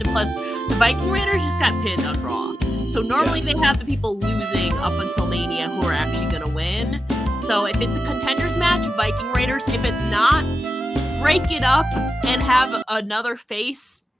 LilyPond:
<<
  \new Staff \with { instrumentName = "Harmonica" } { \time 4/4 \key a \minor \tempo 4 = 94 a''16 g''16 d''16 c''16 a'16 g'16 f'2 r8 | r2 r8 e''16 e''8 d''8.~ | d''16 g''8. e''4 r4 a'16 c''16 d''16 e''16~ | e''4.~ e''16 d''8 c''16 a'8 e'4 |
r8 e''16 f''4. g''8 f''16 e''8 e''8 | }
  \new Staff \with { instrumentName = "Tonewheel organ" } { \time 4/4 \key a \minor <c' e' f' a'>4. r2 <c' e' f' g'>8 | <b c' e' g'>4. r2 <b c' e' g'>8 | <b c' e' g'>4. r2 <b c' e' g'>8 | <b c' e' g'>4. r2 <b c' e' g'>8 |
<a c' ees' g'>4. r2 <a c' ees' g'>8 | }
  \new Staff \with { instrumentName = "Clean electric guitar" } { \time 4/4 \key a \minor <d a c' f'>16 r4 r16 <d a c' f'>16 r8. <d a c' f'>16 r16 <d a c' f'>16 <a c' f'>16 r8 | <a, g c' e'>16 r4 r16 <a, g c' e'>16 r8. <a, g c' e'>16 r16 <a, g c' e'>16 <g c'>16 r8 | <a, g c' e'>16 r4 r16 <a, g c' e'>16 r8. <a, g c' e'>16 r16 <a, g c' e'>16 <g c' e'>16 r8 | <a, g c' e'>16 r4 r16 <a, g c' e'>16 r8. <a, g c' e'>16 r16 <a, g c' e'>16 <g c' e'>16 r8 |
<f c' ees' a'>16 r4 r16 <f c' ees' a'>16 r8. <f c' ees' a'>16 r16 <f c' ees' a'>16 <c' ees' a'>16 r8 | }
  \new Staff \with { instrumentName = "Fingered electric bass" } { \clef bass \time 4/4 \key a \minor d,8 r8 a,,16 d,8. f,2 | a,,8. r16 g,,16 a,,8 r16 g,,16 r16 a,,16 r16 g,,8 e,16 r16 | a,,8 r8 e,16 a,,8. c,2 | a,,8. r16 g,,16 a,,8 r16 g,,16 r16 a,,16 r16 g,,8 c,16 r16 |
f,,8 r8 c,16 f,,8. a,,2 | }
  \new DrumStaff \with { instrumentName = "Drums" } \drummode { \time 4/4 <hh bd>8 hh8 <hh sn>16 hh16 hho16 bd16 hh8 hh16 hh16 <hh sn>16 <hh bd>16 hh8 | <hh bd>16 hh16 hh16 hh16 <hh sn>8 hho16 bd16 hh8 hh16 sn16 <hh sn>16 <hh bd>16 hh8 | <hh bd>8 hh8 <hh sn>16 hh16 hho16 bd16 hh8 hh16 hh16 <hh sn>16 <hh bd>16 hh8 | <hh bd>16 hh16 hh16 hh16 <hh sn>8 hh8 hh8 <hh bd>8 <hh sn>16 <hh bd>16 hho8 |
<hh bd>8 hh8 <hh sn>16 hh16 hho16 bd16 hh8 hh16 hh16 <hh sn>16 <hh bd>16 hh8 | }
>>